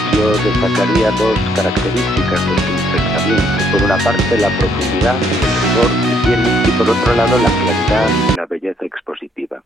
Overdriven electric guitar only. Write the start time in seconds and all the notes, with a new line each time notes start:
Already playing: F#3 B3 D#4 F#4
0.15 F#3
0.35 B3
0.57 B2
0.76 F#3
0.96 D#4
1.15 B3
1.36 F#4
1.56 D#4
1.78 F#3
1.99 B3
2.19 F#2
2.40 F#3
2.60 C#4
2.78 A#3
2.98 F#4
3.18 C#4
3.38 F#3
3.59 A#3
3.78 F#2
3.99 F#3
4.19 C#4
4.40 A#3
4.60 F#4
4.81 C#4
5.01 F#3
5.22 A#3
5.42 B2 F#3 B3 D#4 F#4
5.64 B3 D#4 F#4
5.82 F#3 B3 D#4 F#4
6.04 B3 D#4 F#4
6.45 B3 D#4 F#4
6.64 B2 F#3 B3 D#4 F#4
7.05 B2 F#3 B3 D#4 F#4
7.26 B3 D#4 F#4
7.46 F#3 B3 D#4 F#4
7.68 B3 D#4 F#4
8.08 B3 D#4 F#4
8.29 B2 F#3 B3 D#4 F#4